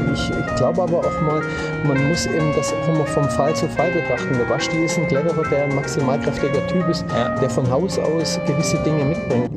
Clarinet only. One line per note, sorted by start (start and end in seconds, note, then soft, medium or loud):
0.00 0.18 F5 medium
0.19 0.45 F5 loud
0.47 0.64 D#5 loud
1.02 1.40 G#4 medium
1.41 1.94 A#4 loud
1.96 2.36 C5 loud
2.39 3.08 C#5 loud
3.06 3.47 D#5 loud
3.48 3.61 C#5 loud
3.77 4.18 C5 loud
4.17 4.60 A#4 medium
4.59 5.16 C5 medium
5.15 5.45 A4 medium
5.43 5.82 C5 medium
5.83 6.40 A#4 medium
6.38 6.80 C#5 loud
6.80 6.93 D#5 medium
7.09 7.48 D#5 medium
7.90 9.47 D5 loud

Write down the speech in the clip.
Ich glaube aber auch mal, man muss eben das auch immer vom Fall zu Fall betrachten. Der Basti ist ein Kletterer, der ein maximalkräftiger Typ ist, ja. der von Haus aus gewisse Dinge mitbringt.